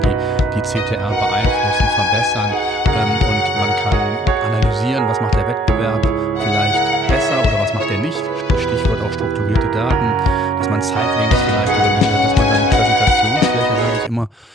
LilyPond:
<<
  \new Staff \with { instrumentName = "Violin section" } { \time 4/4 \key b \major \tempo 4 = 85 r4 dis''8 fis''8 gis''4. fis''8~ | fis''2~ fis''8 r4. | r4 fis''4 e''4 cis''8 b'8~ | b'4. r2 dis''8~ |
dis''8 fis''8 fis''8 gis''8 fis''4 dis''8 cis''8 | }
  \new Staff \with { instrumentName = "Grand piano" } { \time 4/4 \key b \major << { r1 | r4. dis''8 fis''4 gis''16 ais''8. | r1 | r2. ais''16 gis''16 fis''8 |
r1 | } \\ { <dis' fis' b'>8 <dis' fis' b'>8 <dis' fis' b'>8 <dis' fis' ais'>8 <dis' fis' b'>8 <dis' fis' b'>8 <dis' fis' b'>8 <dis' fis' gis'>8 | <fis' gis' ais'>8 <fis' gis' cis''>8 <fis' gis' ais'>8 <fis' gis' cis''>8 <fis' gis' cis''>8 <fis' gis' ais'>8 <fis' gis' ais'>8 <fis' gis' cis''>8 | <e' gis' cis''>8 <e' gis' cis''>8 <e' gis' e''>8 <e' gis' ais'>8 <e' gis' cis''>8 <e' gis' cis''>8 <e' gis' cis''>8 <e' gis' cis''>8 | <e' g' b'>8 <e' g' b'>8 <e' g' b'>8 <e' g' ais'>8 <cis' fis' ais'>8 <cis' fis' cis''>8 <cis' fis' ais'>8 <cis' fis' cis''>8 |
<dis' fis' b'>8 <dis' fis' gis'>8 <dis' fis' b'>8 <dis' fis' b'>8 <dis' fis' b'>8 <dis' fis' b'>8 <dis' fis' b'>8 <dis' fis' gis'>8 | } >> }
  \new Staff \with { instrumentName = "Grand piano" } { \clef bass \time 4/4 \key b \major <b,, fis,>1 | <fis, cis>1 | <cis, gis,>1 | <e, b,>2 <fis, cis>2 |
<b,, fis,>1 | }
  \new Staff \with { instrumentName = "French horn section" } { \clef bass \time 4/4 \key b \major r1 | r1 | r1 | r1 |
<b, b>8 <dis dis'>8 <cis cis'>4. r8 <b, b>8. r16 | }
  \new DrumStaff \with { instrumentName = "Drums" } \drummode { \time 4/4 bd8 bd8 r4 bd8 bd8 r4 | bd8 bd8 r8 bd8 bd8 bd8 r8 bd8 | bd8 bd8 r4 bd8 bd8 r4 | bd8 bd8 r8 bd8 bd8 bd8 r4 |
<cymc bd>16 hh16 hh16 hh16 <hh sn>8 <hh bd>16 <hh sn>16 <hh bd>16 hh16 <hh bd>16 hh16 <hh sn>16 hh16 hho16 hh16 | }
>>